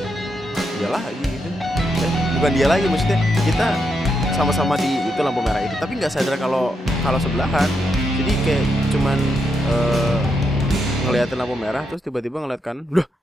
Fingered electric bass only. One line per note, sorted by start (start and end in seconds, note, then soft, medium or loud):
1.77 2.61 E1 loud
2.65 2.97 F#1 medium
3.00 3.49 A1 loud
3.52 4.01 E2 loud
4.05 4.22 B1 medium
4.23 4.56 F#1 medium
6.87 7.54 E1 medium
7.58 7.91 F#1 medium
7.94 8.27 C2 medium
8.29 10.58 C#1 medium
10.70 11.00 C#1 loud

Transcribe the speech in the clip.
wah dia lagi gitu. Eh bukan dia lagi maksudnya kita sama-sama di itu lampu merah itu tapi nggak sadar kalau kalau sebelahan. Jadi kayak cuman uh, ngeliatin lampu merah terus tiba-tiba ngeliat kan udah